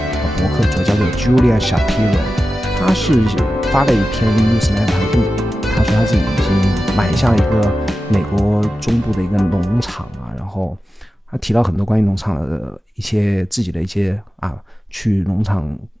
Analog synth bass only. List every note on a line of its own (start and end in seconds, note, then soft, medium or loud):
0.13 0.31 D2 loud
0.38 0.56 D2 loud
0.63 0.81 D2 loud
0.88 1.06 E2 medium
1.13 1.31 F#1 loud
1.38 1.56 G1 loud
1.63 1.81 G1 loud
1.88 2.06 G1 loud
2.13 2.31 G1 loud
2.38 2.56 G1 loud
2.63 2.81 G1 medium
2.88 3.14 A1 loud
3.13 3.31 F1 loud
3.38 3.56 F#1 loud
3.63 3.81 F#1 loud
3.88 4.06 F#1 loud
4.13 4.31 F#1 loud
4.38 4.56 F#1 loud
4.63 4.81 F#1 loud
4.88 5.06 A1 medium
5.13 5.49 A1 loud
5.63 5.81 A1 loud
5.88 6.06 A1 loud
6.13 6.31 A1 loud
6.38 6.56 G1 loud
6.63 6.81 G1 loud
6.88 7.06 G1 medium
7.13 7.31 C#2 loud
7.38 7.56 D2 loud
7.63 7.91 D2 loud
8.13 8.41 D2 loud
8.63 8.81 D2 loud
8.88 9.15 D2 loud
9.13 9.31 F#1 medium
9.38 9.56 G1 loud
9.63 9.91 G1 medium
10.13 10.41 G1 loud
10.63 10.81 G1 loud
10.88 11.06 G1 loud
11.13 11.31 F#1 medium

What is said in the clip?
啊博客主叫做 Julian Shapiro，他是发了一篇 newsletter，因 他说他自己已经买下了一个美国中部的一个农场啊，然后他提到很多关于农场的一些自己的一些啊去农场